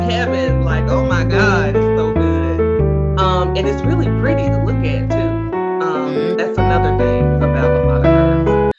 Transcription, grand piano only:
Already playing: F3 F4
0.26 C4 C5
0.69 A3 A4
0.90 C4 C5
1.32 G3 G4
1.74 A3 A4
2.16 E3 E4
2.58 A3 A4
2.79 G3 G4
3.21 F#3 F#4
3.63 C#4 C#5
4.06 A3 A4
4.26 C#4 C#5
4.68 C4 C5
5.10 E4 E5
5.52 F#3 F#4
5.95 C4 C5
6.15 A3 A4
6.58 F#3 F#4 F#5
6.99 B3 B4 D5
7.41 B3 B4 D5
7.62 B3 B4 D5
8.04 E3 E4 E5
8.46 G#3 G#4 B4

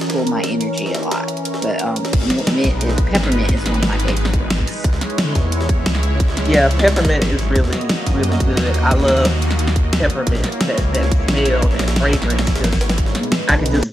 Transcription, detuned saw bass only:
2.13 G#1
2.64 B1
2.98 B1
3.15 G#1
3.66 G#1
4.50 G#1
4.84 C#2
5.35 E2
5.69 E2
5.86 C#2
6.37 C#2
7.22 G#1
7.56 D#2
8.06 F#2
8.40 F#2
8.57 D#2
9.08 D#2
9.93 D#2
10.27 A#1
10.78 C#2
11.11 C#2
11.28 A#1
11.79 A#1
12.64 G#1
12.98 G#1
13.49 B1

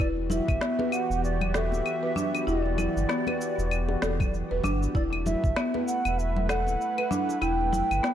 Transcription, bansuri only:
0.00 D5
0.31 E5
0.92 F#5
1.24 D5
1.55 E5
2.48 D5
4.95 D5
5.26 E5
5.87 F#5
6.18 E5
6.49 F#5
7.42 G5

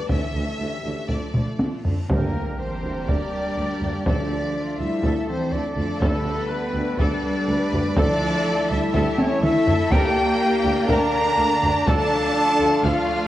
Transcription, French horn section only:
0.10 A4
0.60 G4
1.11 F4
2.10 A#3
2.59 C4
3.10 D4
4.06 D4
4.79 E4
5.28 C4
5.53 D4
6.03 A3
6.52 B3
7.02 D4
7.98 D4
8.70 E4
9.20 C#4
9.43 E4
9.93 G4
10.89 A#4
11.86 A4
12.86 F4

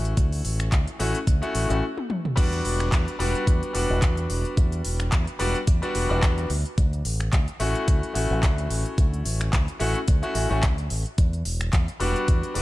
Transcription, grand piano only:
Already playing: A3 C#4 E4 F#4
0.99 A3 C#4 E4 F#4
1.42 A3 C#4 E4 F#4
1.69 A3 C#4 E4 F#4
2.36 G3 B3 D4 F#4
3.19 G3 B3 D4 F#4
3.73 G3 B3 D4 F#4
5.39 G3 B3 D4 F#4
5.82 G3 B3 D4 F#4
6.09 G3 B3 D4 F#4
7.60 A3 C#4 E4 F#4
8.14 A3 C#4 E4 F#4
9.80 A3 C#4 E4 F#4
10.22 A3 C#4 E4 F#4
10.35 A3 C#4 E4 F#4
10.50 A3 C#4 E4 F#4
12.00 G3 B3 D4 F#4
12.54 G3 B3 D4 F#4

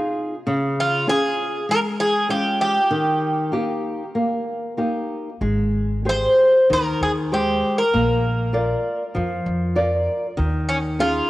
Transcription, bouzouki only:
0.80 F4
1.09 G#4
1.71 A#4
2.00 G#4
2.30 G4
2.61 G4
6.09 C5
6.73 A#4
7.03 G#4
7.34 G4
7.78 A#4
10.69 C#4
11.00 F4

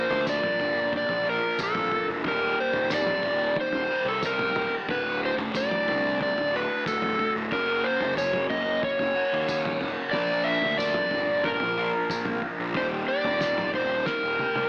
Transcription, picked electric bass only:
0.10 D2
0.60 G1
1.08 A#1
1.59 A#1
2.08 E1
2.25 D#1
2.74 D#1
3.25 D#1
3.73 D#1
4.05 C2
4.54 D#1
4.89 D1
5.37 F#1
5.88 C2
6.36 D1
6.86 D1
7.36 D1
7.52 F#1
8.01 F#1
8.50 F#1
9.00 F#1
9.33 D#2
9.82 D#1
10.14 A#1
10.65 D2
11.13 G1
11.63 A#1
12.10 A#1
12.59 A#1
12.75 D#1
13.24 D#1
13.73 D#1
14.23 D#1
14.55 C2

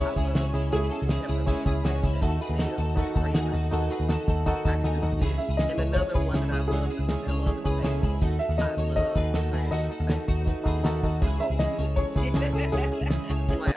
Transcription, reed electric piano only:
Already playing: C#4 E4
0.00 G#4
0.16 C#4 E4 G#4
0.34 C#4 E4 G#4
0.53 C#4 E4 G#4
0.71 C#4 E4 G#4
0.90 C#4 E4 G#4
1.09 C#4 E4 G#4
1.28 C#4 E4 G#4
1.46 C#4 E4 G#4
1.65 C#4 E4 G#4
1.84 C#4 E4 G#4
2.03 C#4 E4 G#4
2.21 D#4 F#4 A4
2.40 D#4 F#4 A4
2.58 D#4 F#4 A4
2.78 D#4 F#4 A4
2.96 D#4 F#4 A4
3.15 D#4 F#4 A4
3.34 D#4 F#4 A4
3.52 D#4 F#4 A4
3.71 D#4 F#4 A4
3.90 D#4 F#4 A4
4.09 D#4 F#4 A4
4.28 D#4 F#4 A4
4.46 D#4 F#4 A4
4.65 D#4 F#4 A4
4.84 D#4 F#4 A4
5.02 D#4 F#4 A4
5.20 C#4 E4 G#4
5.39 C#4 E4 G#4
5.58 C#4 E4 G#4
5.77 C#4 E4 G#4
5.95 C#4 E4 G#4
6.14 C#4 E4 G#4
6.33 C#4 E4 G#4
6.51 C#4 E4 G#4
6.70 C#4 E4 G#4
6.88 C#4 E4 G#4
7.09 C#4 E4 G#4
7.27 C#4 E4 G#4
7.45 C#4 E4 G#4
7.64 C#4 E4 G#4
7.83 C#4 E4 G#4
8.03 C#4 E4 G#4
8.21 D#4 F#4 A4
8.41 F#4 A4
8.59 D#4 F#4 A4
8.77 D#4 F#4 A4
8.96 D#4 F#4 A4
9.15 D#4 F#4 A4
9.34 D#4 F#4 A4
9.52 D#4 F#4 A4
9.71 D#4 F#4 A4
9.89 D#4 F#4 A4
10.09 D#4 F#4 A4
10.26 D#4 F#4 A4
10.46 D#4 F#4 B4
10.64 D#4 F#4 A4
10.84 D#4 F#4 A4
11.03 D#4 F#4 A4
11.21 C#4 E4 G#4
11.40 C#4 E4 G#4
11.60 C#4 E4 G#4
11.79 C#4 E4 G#4
11.97 C#4 E4 G#4
12.16 C#4 E4 G#4
12.35 C#4 E4 G#4
12.54 C#4 E4 G#4
12.73 C#4 E4 G#4
12.91 C#4 E4 G#4
13.10 C#4 E4 G#4
13.29 C#4 E4 G#4
13.49 C#4 E4 G#4
13.66 C#4 E4 G#4

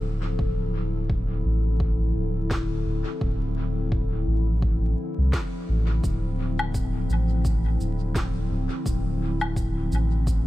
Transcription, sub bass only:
Already playing: D1
0.39 D1
1.45 A1
2.15 D1
2.86 D1
3.21 D1
4.27 A1
5.18 C2
5.69 A1
6.04 D1
7.10 A1
7.80 D1
8.51 D1
8.86 D1
9.92 A1

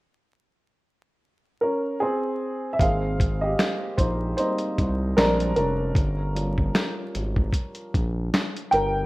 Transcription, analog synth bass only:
2.80 G#1
3.99 A#1
4.79 C2
5.18 A#1
5.57 F1
5.96 G1
7.15 G#1
7.95 A#1
8.73 G1

